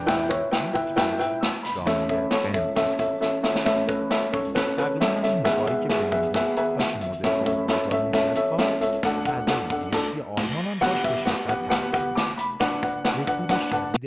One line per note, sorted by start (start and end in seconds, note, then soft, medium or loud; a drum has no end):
0.06 0.27 E1 loud
0.06 0.71 E3 medium
0.06 0.25 E4 loud
0.06 0.25 B4 loud
0.06 0.25 G5 loud
0.06 kick medium
0.06 snare medium
0.06 closed hi-hat medium
0.29 0.47 E4 medium
0.29 0.47 B4 medium
0.29 0.47 C#5 medium
0.29 kick medium
0.29 closed hi-hat medium
0.42 0.60 E1 loud
0.51 0.69 E4 medium
0.51 0.70 B4 medium
0.51 0.70 G5 medium
0.51 snare medium
0.51 closed hi-hat medium
0.73 0.85 F#1 medium
0.73 0.92 E4 medium
0.73 0.92 B4 medium
0.73 0.92 G5 medium
0.73 kick medium
0.73 closed hi-hat medium
0.87 0.96 G1 medium
0.87 closed hi-hat soft
0.96 1.14 E4 loud
0.96 1.14 B4 loud
0.96 1.15 G5 loud
0.96 kick medium
0.96 snare loud
0.96 closed hi-hat medium
1.10 1.15 E1 soft
1.19 1.48 E1 medium
1.19 1.37 E4 loud
1.19 1.37 B4 medium
1.19 1.37 G5 loud
1.19 closed hi-hat medium
1.41 1.63 E6 medium
1.41 snare loud
1.41 closed hi-hat medium
1.63 1.75 E1 medium
1.63 2.07 B5 medium
1.63 snare soft
1.63 closed hi-hat medium
1.76 1.89 G1 medium
1.76 closed hi-hat medium
1.86 2.06 A1 loud
1.86 2.50 A2 medium
1.86 2.04 C#4 loud
1.86 2.04 A4 loud
1.86 2.05 E5 loud
1.86 kick medium
1.86 snare loud
1.86 closed hi-hat medium
2.09 2.27 C#4 medium
2.09 2.27 A4 medium
2.09 2.27 E5 medium
2.09 kick medium
2.09 closed hi-hat medium
2.22 2.40 A1 medium
2.31 2.49 C#4 medium
2.31 2.50 A4 medium
2.31 2.50 C#5 medium
2.31 snare loud
2.31 closed hi-hat medium
2.53 2.64 B1 loud
2.53 2.71 C#4 medium
2.53 2.72 A4 medium
2.53 2.72 E5 medium
2.53 kick medium
2.53 closed hi-hat medium
2.66 2.75 C#2 medium
2.75 2.94 C#4 loud
2.75 2.94 A4 loud
2.75 2.94 E5 loud
2.75 kick medium
2.75 snare loud
2.75 closed hi-hat medium
2.91 2.94 A1 soft
2.99 3.18 A1 medium
2.99 3.17 C#4 medium
2.99 3.17 A4 medium
2.99 3.17 E5 medium
2.99 kick medium
2.99 closed hi-hat medium
3.20 3.41 A1 medium
3.20 3.39 C#4 medium
3.20 3.39 A4 medium
3.20 3.39 E5 medium
3.20 snare soft
3.43 3.63 G#1 medium
3.43 3.61 C#4 medium
3.43 3.61 A4 medium
3.43 3.61 E5 medium
3.43 snare medium
3.55 snare medium
3.65 3.85 A1 loud
3.65 4.29 A2 medium
3.65 3.83 C#4 loud
3.65 3.83 A4 loud
3.65 3.84 E5 loud
3.65 kick medium
3.65 snare loud
3.65 closed hi-hat medium
3.87 4.06 C#4 medium
3.87 4.06 A4 medium
3.87 4.06 B4 medium
3.87 kick medium
3.87 closed hi-hat medium
4.01 4.19 A1 medium
4.10 4.28 C#4 medium
4.10 4.28 A4 medium
4.10 4.29 E5 medium
4.10 snare loud
4.10 closed hi-hat medium
4.32 4.43 B1 medium
4.32 4.50 C#4 medium
4.32 4.51 A4 medium
4.32 4.51 C#5 medium
4.32 kick medium
4.32 closed hi-hat medium
4.45 4.55 C#2 medium
4.45 closed hi-hat soft
4.55 4.73 C#4 loud
4.55 4.73 A4 medium
4.55 4.73 B4 loud
4.55 kick medium
4.55 snare loud
4.55 closed hi-hat loud
4.68 4.73 A1 soft
4.77 4.97 A1 medium
4.77 4.95 C#4 medium
4.77 4.96 A4 medium
4.77 4.96 B4 loud
4.77 closed hi-hat medium
5.00 5.20 A1 loud
5.00 5.18 C#4 medium
5.00 5.18 A4 medium
5.00 5.18 E5 medium
5.00 snare loud
5.00 closed hi-hat medium
5.23 5.42 G1 medium
5.23 5.41 C#4 medium
5.23 5.41 A4 medium
5.23 5.41 E5 loud
5.23 snare soft
5.23 closed hi-hat medium
5.44 5.64 G#1 loud
5.44 6.08 G#2 medium
5.44 5.63 B3 loud
5.44 5.63 G#4 loud
5.44 5.63 E5 loud
5.44 kick medium
5.44 snare loud
5.44 closed hi-hat medium
5.67 5.85 B3 medium
5.67 5.85 G#4 medium
5.67 5.85 E5 medium
5.67 kick loud
5.67 closed hi-hat medium
5.80 5.98 G#1 medium
5.89 6.08 B3 medium
5.89 6.07 G#4 medium
5.89 6.08 E5 medium
5.89 snare loud
5.89 closed hi-hat medium
6.11 6.22 A1 loud
6.11 6.29 B3 medium
6.11 6.30 G#4 medium
6.11 6.30 E5 loud
6.11 kick medium
6.11 closed hi-hat medium
6.23 6.33 B1 medium
6.23 closed hi-hat soft
6.34 6.52 B3 loud
6.34 6.53 G#4 loud
6.34 6.53 E5 loud
6.34 kick medium
6.34 snare loud
6.34 closed hi-hat medium
6.48 6.52 G#1 soft
6.56 6.76 G#1 medium
6.56 6.75 B3 medium
6.56 6.75 G#4 medium
6.56 6.75 E5 loud
6.56 6.78 G#5 medium
6.56 closed hi-hat medium
6.79 6.99 G#1 medium
6.79 7.00 E5 medium
6.79 7.01 F#5 medium
6.79 snare loud
6.79 closed hi-hat medium
7.01 7.20 G#1 loud
7.01 7.23 E5 medium
7.01 closed hi-hat medium
7.13 closed hi-hat soft
7.24 7.43 A1 loud
7.24 7.88 A2 medium
7.24 7.42 C#4 loud
7.24 7.42 A4 loud
7.24 7.42 E5 loud
7.24 kick loud
7.24 snare loud
7.24 closed hi-hat medium
7.45 7.64 C#4 medium
7.45 7.64 A4 medium
7.45 7.64 E5 loud
7.45 kick medium
7.45 closed hi-hat medium
7.58 7.76 A1 medium
7.68 7.86 C#4 medium
7.68 7.86 A4 medium
7.68 7.87 E5 medium
7.68 snare loud
7.68 closed hi-hat medium
7.91 8.01 B1 medium
7.91 8.09 C#4 medium
7.91 8.09 A4 medium
7.91 8.09 E5 loud
7.91 kick medium
7.91 closed hi-hat medium
8.02 8.30 C#2 medium
8.13 8.31 C#4 loud
8.13 8.31 A4 loud
8.13 8.31 E5 loud
8.13 kick medium
8.13 snare loud
8.13 closed hi-hat loud
8.35 8.54 A1 medium
8.35 8.54 C#4 medium
8.35 8.54 A4 medium
8.35 8.54 E5 loud
8.35 closed hi-hat medium
8.58 8.76 A1 medium
8.58 8.76 C#4 medium
8.58 8.76 A4 medium
8.58 8.77 E5 medium
8.58 snare loud
8.58 closed hi-hat medium
8.80 8.99 C#2 loud
8.80 8.99 C#4 medium
8.80 8.98 A4 medium
8.80 8.99 E5 medium
8.80 closed hi-hat medium
8.93 closed hi-hat medium
9.03 9.22 D2 loud
9.03 9.67 D3 medium
9.03 9.21 D4 loud
9.03 9.21 A4 loud
9.03 9.22 F#5 loud
9.03 kick loud
9.03 snare loud
9.03 closed hi-hat medium
9.25 9.44 D4 medium
9.25 9.44 A4 medium
9.25 9.44 F#5 medium
9.25 kick medium
9.25 closed hi-hat medium
9.36 9.55 D2 medium
9.47 9.66 D4 medium
9.47 9.66 A4 medium
9.47 9.66 F#5 medium
9.47 snare loud
9.47 closed hi-hat medium
9.70 9.79 E2 loud
9.70 9.88 D4 medium
9.70 9.88 A4 medium
9.70 9.88 F#5 medium
9.70 kick medium
9.70 closed hi-hat medium
9.81 9.90 F#2 medium
9.81 closed hi-hat soft
9.92 10.08 D2 loud
9.92 10.08 D4 medium
9.92 10.08 A4 loud
9.92 10.09 A5 medium
9.92 kick loud
9.92 snare medium
9.92 crash medium
10.37 10.53 D2 loud
10.37 kick loud
10.37 snare loud
10.37 crash medium
10.81 11.01 G1 loud
10.81 11.44 G2 medium
10.81 10.99 B3 loud
10.81 10.99 G4 medium
10.81 10.99 F#5 loud
10.81 kick medium
10.81 snare loud
10.81 crash medium
11.03 11.21 B3 medium
11.03 11.22 G4 medium
11.03 11.22 E5 loud
11.03 kick medium
11.03 closed hi-hat medium
11.16 11.34 G1 medium
11.25 11.43 B3 medium
11.25 11.43 G4 medium
11.25 11.44 F#5 medium
11.25 snare loud
11.25 closed hi-hat medium
11.48 11.59 A1 loud
11.48 11.66 B3 medium
11.48 11.66 G4 medium
11.48 11.66 F#5 medium
11.48 kick medium
11.48 closed hi-hat medium
11.61 11.70 B1 medium
11.69 11.88 B3 loud
11.69 11.88 G4 medium
11.69 11.88 F#5 loud
11.69 kick medium
11.69 snare loud
11.69 closed hi-hat medium
11.83 11.87 G1 soft
11.92 12.12 G1 medium
11.92 12.11 B3 medium
11.92 12.11 G4 medium
11.92 12.11 F#5 medium
11.92 kick medium
11.92 closed hi-hat medium
12.15 12.34 G1 loud
12.15 12.37 D6 medium
12.15 snare loud
12.15 closed hi-hat medium
12.38 12.57 F1 medium
12.38 12.80 B5 medium
12.38 closed hi-hat medium
12.60 12.79 F#1 loud
12.60 12.78 D4 loud
12.60 12.78 B4 loud
12.60 12.78 F#5 loud
12.60 kick loud
12.60 snare loud
12.60 closed hi-hat medium
12.82 13.00 D4 medium
12.82 13.00 B4 medium
12.82 13.00 F#5 medium
12.82 kick medium
12.82 closed hi-hat medium
12.95 13.13 F#1 loud
13.04 13.22 D4 medium
13.04 13.23 B4 medium
13.04 13.23 F#5 medium
13.04 snare loud
13.04 closed hi-hat medium
13.27 13.37 G1 loud
13.27 13.45 D4 medium
13.27 13.45 B4 medium
13.27 13.45 F#5 medium
13.27 kick medium
13.27 closed hi-hat medium
13.39 13.48 A1 medium
13.49 13.67 D4 loud
13.49 13.68 B4 loud
13.49 13.68 F#5 loud
13.49 kick medium
13.49 snare loud
13.49 closed hi-hat medium
13.62 13.66 F#1 soft
13.71 13.90 F#1 loud
13.71 13.90 D4 medium
13.71 13.90 B4 medium
13.71 13.90 F#5 medium
13.71 13.93 A5 medium
13.71 kick medium
13.71 closed hi-hat medium